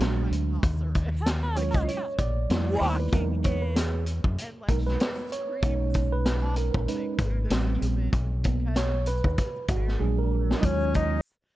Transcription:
0.00 fingered electric bass A#1, tine electric piano F#3 G#3 D4 F#4, snare, closed hi-hat
0.31 fingered electric bass D2, closed hi-hat
0.63 fingered electric bass D#2, kick, closed hi-hat
0.95 kick, closed hi-hat
1.26 snare, closed hi-hat
1.56 tine electric piano F#3 G#3 C#4 F4 C#5, closed hi-hat
1.74 fingered electric bass C#2, tine electric piano D#5, kick
1.88 tine electric piano C#5, closed hi-hat
2.18 fingered electric bass A#1, tine electric piano D5, kick, closed hi-hat
2.50 fingered electric bass F2, tine electric piano G3 A3 B3 E4, snare, closed hi-hat
2.81 fingered electric bass D#2, tine electric piano C5, open hi-hat
3.00 tine electric piano B4
3.12 fingered electric bass E2, tine electric piano F#3 G#3 A#3 D#4 A#4, kick, closed hi-hat
3.44 tine electric piano C#5, kick, closed hi-hat
3.62 tine electric piano B4
3.76 tine electric piano G#4, snare, closed hi-hat
4.06 closed hi-hat
4.24 fingered electric bass F#2, kick
4.38 closed hi-hat
4.68 fingered electric bass B1, tine electric piano F#3 G#3 A#3 D#4 A#4, kick, closed hi-hat
4.87 tine electric piano B4, snare
5.00 snare, closed hi-hat
5.32 tine electric piano C#5, closed hi-hat
5.62 fingered electric bass B1, tine electric piano G#3 C#4 D#4, kick, closed hi-hat
5.94 kick, closed hi-hat
6.13 tine electric piano B4
6.26 snare, closed hi-hat
6.56 tine electric piano A#4, closed hi-hat
6.74 fingered electric bass A#1, kick
6.88 tine electric piano G#3 C#4 D#4 B4, closed hi-hat
7.18 fingered electric bass G#1, kick, closed hi-hat
7.50 fingered electric bass A1, tine electric piano G3 B3 C4, snare, closed hi-hat
7.81 fingered electric bass A#1, closed hi-hat
8.13 fingered electric bass B1, kick, closed hi-hat
8.44 tine electric piano F#3 A#3 B3, kick, closed hi-hat
8.76 tine electric piano C#5, snare, closed hi-hat
9.06 tine electric piano B4, closed hi-hat
9.24 fingered electric bass D#2, kick
9.38 kick, closed hi-hat
9.68 fingered electric bass G#1, tine electric piano F#4, kick, closed hi-hat
9.88 snare
9.99 fingered electric bass A#1, tine electric piano F#3 G#3 D4 G#4
10.19 tine electric piano A#4
10.51 snare
10.56 tenor saxophone D#4, flute D#5
10.61 fingered electric bass D#2, tine electric piano F#3 G#3 A#3 C#4 F4, flute C#5, kick, closed hi-hat
10.65 tenor saxophone C#4
10.94 tenor saxophone D#4, flute D#5, kick, closed hi-hat

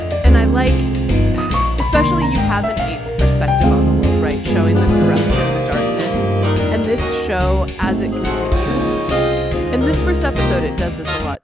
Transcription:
Already playing: upright bass F2, hollow-body jazz guitar A#2 A3 D4 F4, grand piano D#5
0.10 grand piano D5, ride
0.24 upright bass D2, hollow-body jazz guitar D3 G#3 C4 F4, grand piano F3 G#3 C4, ride
0.66 upright bass C2, hollow-body jazz guitar D3 G#3 C4 F4, hi-hat pedal, ride
0.95 ride
1.08 upright bass G1, hollow-body jazz guitar G2 F3 B3 D#4, grand piano F3 B3 D#4, ride
1.35 grand piano D#6, muted upright bass stroke
1.50 upright bass A#1, hollow-body jazz guitar G2 F3 B3 D#4, hi-hat pedal, ride
1.54 grand piano C#6
1.78 grand piano B5, ride
1.92 upright bass C2, hollow-body jazz guitar C3 D#3 A#3 D4, grand piano D#3 A#3 D4 C6, ride
2.22 grand piano A#5
2.35 upright bass G#1, hollow-body jazz guitar C3 D#3 A#3 D4, grand piano G5, hi-hat pedal, ride
2.62 grand piano E5, muted upright bass stroke
2.76 upright bass A#1, hollow-body jazz guitar C3 D#3 A#3, grand piano F5, ride
2.81 hollow-body jazz guitar D4
3.06 grand piano A#4
3.18 upright bass C2, hollow-body jazz guitar C3 D#3 A#3 D4, grand piano D5, hi-hat pedal, ride
3.48 grand piano G5
3.60 upright bass D2, hollow-body jazz guitar D3 C4 F4, grand piano F3 G#3 C4 F5, ride
3.65 hollow-body jazz guitar G#4
4.03 upright bass F2, hollow-body jazz guitar D3 C4 F4, hi-hat pedal, ride
4.07 hollow-body jazz guitar G#4
4.30 muted upright bass stroke, ride
4.45 upright bass G2, grand piano F3 G#3 B3, hollow-body jazz guitar G3 B3 F4, ride
4.49 hollow-body jazz guitar G#4
4.75 saxophone section F3 B3 D4 G4
4.87 upright bass G#2, hollow-body jazz guitar G3 B3 F4 G#4, saxophone section G#3 D4 F4 B4, hi-hat pedal
5.01 high tom
5.15 snare
5.29 upright bass C3, hollow-body jazz guitar C3 D#3 A#3 D4, saxophone section A#3 D#4 G4 C5, trumpet section D#4 A#4 C5 D5, kick, crash
5.71 upright bass A#2, hollow-body jazz guitar C3 D#3 A#3 D4, grand piano F3 A#3 D#4 G4, saxophone section A#3 D#4 G4 D5, hi-hat pedal, ride
5.99 saxophone section A#3 D#4 G4 C5, snare, ride
6.13 upright bass G2, hollow-body jazz guitar C3 D#3 A#3 D4, grand piano F3 A#3 D#4 G4
6.41 saxophone section G3 D4 D#4 A#4, trumpet section D#4 A#4 C5 D5, snare
6.56 upright bass F2, hollow-body jazz guitar C3 D#3 A#3 D4, saxophone section G3 D4 D#4 A#4, hi-hat pedal, ride
6.83 saxophone section D#3 A#3 D4 G4, muted upright bass stroke, ride
6.98 upright bass D#2, hollow-body jazz guitar D#3 A#3 C#4 F#4, saxophone section D#3 A#3 C#4 F#4, trumpet section F#4 A#4 C#5 D#5, ride
7.39 upright bass C#2, hollow-body jazz guitar D#3 A#3 C#4 F#4, hi-hat pedal, ride
7.67 muted upright bass stroke, ride
7.81 upright bass G#1, hollow-body jazz guitar G#2 F#3 A3, grand piano A3 C4 D#4 F#4
7.86 hollow-body jazz guitar C4
8.12 saxophone section F#3 C4 D#4 G#4
8.23 upright bass A1, hollow-body jazz guitar G#2 F#3 A3 C4, saxophone section A3 D#4 F#4 C5, trumpet section G#4 A4 C5 F#5, hi-hat pedal, ride
8.52 saxophone section G#3 D#4 F4 C#5, kick, crash
8.65 upright bass C#2, hollow-body jazz guitar C#3 G3 C4, grand piano F3 A#3 D#4 G#4
8.69 hollow-body jazz guitar F4
8.94 muted upright bass stroke
9.08 upright bass C2, hollow-body jazz guitar C#3 G3 C4 F4, saxophone section C4 F4 G#4 D#5, hi-hat pedal, ride
9.37 ride
9.51 upright bass D#2, hollow-body jazz guitar C#3 G3 C4, saxophone section G#3 D#4 F4 C5, ride
9.55 hollow-body jazz guitar F4
9.81 saxophone section G3 C4 D#4 A#4
9.93 upright bass C#2, hollow-body jazz guitar C#3 G3 C4 F4, saxophone section G#3 D#4 F4 A#4, hi-hat pedal, ride
10.21 ride
10.35 upright bass C2, hollow-body jazz guitar C3 G3 A#3, saxophone section D#3 A#3 G4, grand piano F3 A#3 D#4 G4, trumpet section G4 A#4 C5 D#5, ride
10.39 saxophone section C4, hollow-body jazz guitar D#4
10.62 muted upright bass stroke
10.77 upright bass D#2, hollow-body jazz guitar C3 G3 A#3 D#4, hi-hat pedal, ride
11.05 trumpet section F4 A4 C#5 D#5, ride
11.19 upright bass F2, hollow-body jazz guitar F2 D#3 A3, ride
11.24 hollow-body jazz guitar C#4

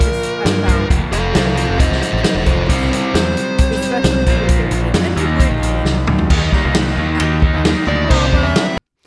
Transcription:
Already playing: overdriven electric guitar A#2 F3 A#3, lead electric guitar A#4
0.00 kick, closed hi-hat
0.23 closed hi-hat
0.45 picked electric bass G2, snare, closed hi-hat
0.67 overdriven electric guitar A#2 F3 A#3, kick, closed hi-hat
0.90 picked electric bass F1, overdriven electric guitar F2 C3 F3, kick, closed hi-hat
1.12 picked electric bass F1, lead electric guitar A4 F5, closed hi-hat
1.35 picked electric bass C2, lead electric guitar A4 F5, snare, closed hi-hat
1.57 lead electric guitar A4 F5, closed hi-hat
1.69 picked electric bass F1
1.79 picked electric bass F1, lead electric guitar C5 D#5, kick, closed hi-hat
1.91 picked electric bass C2, snare
2.02 lead electric guitar C5 D#5, closed hi-hat
2.13 picked electric bass A1
2.23 lead electric guitar C5 D#5, snare, closed hi-hat
2.35 picked electric bass F1
2.45 overdriven electric guitar F2 C3 F3, lead electric guitar A4 C5, kick, closed hi-hat
2.67 picked electric bass C2, overdriven electric guitar C3 G3, lead electric guitar E4 C5, kick, closed hi-hat
2.72 overdriven electric guitar C4
2.91 lead electric guitar E4 C5, closed hi-hat
3.14 picked electric bass E2, lead electric guitar C5, snare, closed hi-hat
3.37 closed hi-hat
3.58 kick, closed hi-hat
3.71 snare
3.82 closed hi-hat
4.04 picked electric bass C2, snare, closed hi-hat
4.26 picked electric bass A#1, overdriven electric guitar A#2 F3 A#3, kick, closed hi-hat
4.49 kick, closed hi-hat
4.71 picked electric bass A#1, closed hi-hat
4.94 picked electric bass F2, snare, closed hi-hat
5.16 picked electric bass D#2, overdriven electric guitar D#3 A#3 D#4, closed hi-hat
5.40 kick, closed hi-hat
5.50 picked electric bass A#1
5.62 picked electric bass A#1, closed hi-hat
5.84 picked electric bass C2, snare
6.07 picked electric bass D2, mid tom
6.18 floor tom
6.30 picked electric bass D#2, overdriven electric guitar D#3 A#3 D#4, kick, crash
6.51 overdriven electric guitar D#3 A#3 D#4, kick, snare
6.65 picked electric bass C2
6.74 overdriven electric guitar D#3 A#3 D#4, snare, ride bell
6.86 snare
6.96 picked electric bass D#2, overdriven electric guitar D#3 A#3 D#4
7.19 picked electric bass D#2, overdriven electric guitar D#3 A#3 D#4, ride bell
7.42 overdriven electric guitar D#3 A#3 D#4, kick
7.54 picked electric bass D#2
7.63 overdriven electric guitar D#3 A#3 D#4, snare, ride bell
7.86 picked electric bass D2, overdriven electric guitar D#3 A#3 D#4, lead electric guitar D5
8.09 picked electric bass C2, overdriven electric guitar C3 G3 C4, lead electric guitar C5, kick, crash
8.33 picked electric bass E2, kick
8.43 lead electric guitar E5
8.56 snare, ride bell

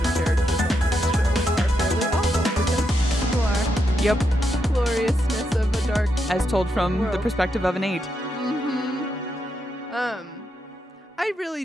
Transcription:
Already playing: ambient pad E3 G#3 B3 G#4
0.04 analog synth bass E2, synth pluck B3, supersaw synth E5 G#5, grand piano G#6, open hi-hat
0.15 analog synth bass E2, synth pluck E4, supersaw synth B4, grand piano B5, closed hi-hat, shaker
0.26 synth pluck G#3, supersaw synth E5 G#5, grand piano G#6, kick, closed hi-hat, shaker
0.37 analog synth bass E2, synth pluck G#4, supersaw synth B4, grand piano B5, closed hi-hat, shaker
0.48 analog synth bass E2, supersaw synth B4, synth pluck G#5, grand piano B5, open hi-hat
0.59 analog synth bass E2, synth pluck G#3, supersaw synth F#5 A5, grand piano A6, closed hi-hat, shaker
0.70 synth pluck E4, supersaw synth B4, grand piano B5, kick, snare, closed hi-hat, shaker
0.81 analog synth bass E2, synth pluck B4, supersaw synth E5 G#5, grand piano G#6, closed hi-hat, shaker
0.92 analog synth bass E2, synth pluck B3, supersaw synth B4, grand piano B5, open hi-hat
1.03 analog synth bass E2, synth pluck E4, supersaw synth B4, grand piano B5, closed hi-hat, shaker
1.14 synth pluck G#3, ambient pad C#4, supersaw synth E5 G#5, grand piano G#6, kick, closed hi-hat, shaker
1.25 analog synth bass E2, synth pluck G#4, supersaw synth B4, grand piano B5, closed hi-hat, shaker
1.36 analog synth bass E2, supersaw synth B4, synth pluck G#5, grand piano B5, snare, open hi-hat
1.47 analog synth bass E2, synth pluck G#3, supersaw synth G#4 E5, grand piano E6, closed hi-hat, shaker
1.57 synth pluck E4, supersaw synth B4, grand piano B5, kick, snare, closed hi-hat, shaker
1.68 analog synth bass E1, synth pluck B4, supersaw synth B4, grand piano B5, closed hi-hat, shaker
1.79 analog synth bass E2, synth pluck B3, supersaw synth E5 G#5, grand piano G#6, open hi-hat
1.90 analog synth bass E2, synth pluck E4, supersaw synth B4, grand piano B5, closed hi-hat, shaker
2.01 synth pluck G#3, supersaw synth E5 G#5, grand piano G#6, closed hi-hat, shaker
2.12 analog synth bass E2, synth pluck G#4, supersaw synth B4, grand piano B5, closed hi-hat, shaker
2.23 analog synth bass E2, synth pluck G#4, supersaw synth B4, grand piano B5, open hi-hat
2.34 analog synth bass E2, synth pluck B3, supersaw synth G#4 E5, grand piano E6, closed hi-hat, shaker
2.45 synth pluck E4, supersaw synth B4, grand piano B5, snare, closed hi-hat, shaker
2.56 analog synth bass E2, synth pluck G#3, supersaw synth B4 D5, grand piano D6, closed hi-hat, shaker
2.67 analog synth bass E2, supersaw synth B4, synth pluck E5, grand piano B5, open hi-hat
2.78 analog synth bass D2, synth pluck B3, supersaw synth B4, grand piano B5, closed hi-hat, shaker
2.89 ambient pad D3 B3 C#4 F#4, synth pluck B3, kick, closed hi-hat, crash, downlifter
3.00 analog synth bass B1, synth pluck F#4, closed hi-hat
3.11 analog synth bass B1, synth pluck D5, open hi-hat
3.22 analog synth bass B1, synth pluck B3, closed hi-hat
3.33 synth pluck D4, kick, closed hi-hat
3.44 analog synth bass F#1, synth pluck B4, closed hi-hat
3.55 analog synth bass B1, synth pluck C#4, open hi-hat
3.66 analog synth bass B1, synth pluck D4, closed hi-hat
3.77 synth pluck B3, kick, closed hi-hat
3.88 analog synth bass B1, synth pluck F#4, closed hi-hat
3.98 analog synth bass B1, synth pluck D5, open hi-hat
4.09 analog synth bass B1, synth pluck B3, closed hi-hat
4.20 synth pluck D4, kick, closed hi-hat
4.31 analog synth bass B1, synth pluck B4, closed hi-hat
4.42 analog synth bass B1, synth pluck C#4, open hi-hat
4.53 analog synth bass B1, synth pluck D4, closed hi-hat
4.64 synth pluck B3, ambient pad D4, kick, closed hi-hat
4.75 synth pluck F#4, closed hi-hat
4.86 synth pluck D5, open hi-hat
4.97 synth pluck B3, closed hi-hat
5.08 synth pluck D4, kick, closed hi-hat
5.19 synth pluck B4, closed hi-hat
5.30 synth pluck C#4, open hi-hat
5.41 synth pluck D4, closed hi-hat
5.52 synth pluck B3, kick, closed hi-hat
5.63 synth pluck F#4, closed hi-hat
5.74 synth pluck D5, kick, open hi-hat
5.84 synth pluck B3, closed hi-hat
5.95 synth pluck D4, kick, closed hi-hat
6.06 synth pluck B4, closed hi-hat
6.17 synth pluck C#4, open hi-hat
6.28 synth pluck D4, closed hi-hat
6.39 analog synth bass B1, ambient pad D3 B3 C#4 F#4, synth pluck B3

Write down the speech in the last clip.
the characters on this show are fairly awful because noir, yep. gloriousness of a dark. As told from the perspective of an eight. Mm-hmm. Um, I really